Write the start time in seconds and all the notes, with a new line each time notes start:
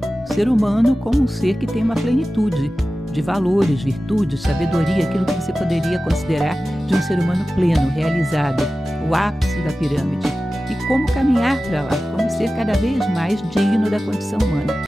Already playing: B1 B2 D3 D4
0.03 F#4 E5, closed hi-hat
0.30 B1 D3 D5, snare, closed hi-hat
0.58 C#3, closed hi-hat
0.84 B2 D5, closed hi-hat
1.12 A1 A2 A4, kick, closed hi-hat
1.40 C#4, closed hi-hat
1.67 E4 B4, closed hi-hat
1.94 A1 E3 C#4 A4, snare, closed hi-hat
2.22 E4, closed hi-hat
2.52 B4, closed hi-hat
2.78 A1 A2 A4, kick, closed hi-hat
3.07 C#4, closed hi-hat
3.34 E4, closed hi-hat
3.60 A1 F#3 C#4, snare, closed hi-hat
3.90 E4, closed hi-hat
4.18 closed hi-hat
4.44 E1 E3 G3 B3 E4 F#4 G4 B4, kick, crash, tambourine
4.59 tambourine
4.72 B3 E4 F#4 C#5 E5, closed hi-hat, tambourine
4.86 tambourine
4.99 B1 G3 B3 E4 F#4, closed hi-hat, tambourine
5.14 tambourine
5.27 E1 E3 G3 B3 E4 F#4 D5 F#5, snare, closed hi-hat, tambourine
5.55 G3 B3 E4 F#4 G4 E5, closed hi-hat
5.70 tambourine
5.82 B3 E4 F#4 G5, closed hi-hat
6.10 G1 G3 B3 D4 A4 D5, kick, closed hi-hat, tambourine
6.25 tambourine
6.37 B3 D4 A4 B4 F#5, closed hi-hat, tambourine
6.52 tambourine
6.65 D2 G3 B3 D4 A4, closed hi-hat, tambourine
6.80 tambourine
6.92 G1 G3 B3 D4 A4 G5, snare, closed hi-hat, tambourine
7.19 G3 B3 D4 A4, closed hi-hat
7.35 tambourine
7.47 B3 D4 A4 A5, closed hi-hat
7.75 D2 D3 E3 A3 D4 F#4 D5 F#5, kick, closed hi-hat, tambourine
7.90 tambourine
8.02 A3 D4 F#4 E5, closed hi-hat, tambourine
8.30 A1 E3 A3 D4 F#4, closed hi-hat
8.44 tambourine
8.58 D2 D3 E3 A3 D4 F#4 D5 F#5, snare, closed hi-hat, tambourine
8.85 E3 A3 D4 F#4 D5, closed hi-hat
9.13 A3 D4 F#4 D6, closed hi-hat
9.41 B1 B2 F#3 B3 D4 F#4 B4, kick, closed hi-hat, tambourine
9.56 tambourine
9.69 B3 D4 F#4 D5, closed hi-hat
9.83 tambourine
9.96 F#2 F#3 B3 D4 F#4, closed hi-hat
10.24 B1 B2 F#3 B3 D4 F#4 F#5, snare, closed hi-hat, tambourine
10.52 F#3 B3 D4 F#4 B4, closed hi-hat, tambourine
10.67 tambourine
10.80 B3 D4 F#4 B5, closed hi-hat
11.07 E2 E3 G3 B3 E4 F#4 G4 B4, kick, closed hi-hat, tambourine
11.22 tambourine
11.34 B3 E4 F#4 C#5 E5, closed hi-hat, tambourine
11.50 tambourine
11.63 B1 G3 B3 E4 F#4, closed hi-hat, tambourine
11.79 tambourine
11.90 E2 E3 G3 B3 E4 F#4 D5 F#5, snare, closed hi-hat, tambourine
12.17 G3 B3 E4 F#4 G4 E5, closed hi-hat
12.33 tambourine
12.46 B3 E4 F#4 G5, closed hi-hat
12.73 G2 G3 B3 D4 A4 D5, kick, closed hi-hat, tambourine
12.89 tambourine
13.00 B3 D4 A4 B4 F#5, closed hi-hat, tambourine
13.15 tambourine
13.29 D2 G3 B3 D4 A4, closed hi-hat, tambourine
13.44 tambourine
13.56 G2 G3 B3 D4 A4 G5, snare, closed hi-hat, tambourine
13.84 G3 B3 D4 A4, closed hi-hat
13.98 tambourine
14.12 B3 D4 A4 A5, closed hi-hat
14.39 D2 D3 E3 A3 D4 F#4 B4, kick, closed hi-hat, tambourine
14.55 tambourine
14.67 A3 D4 F#4 C#5 E5, closed hi-hat, tambourine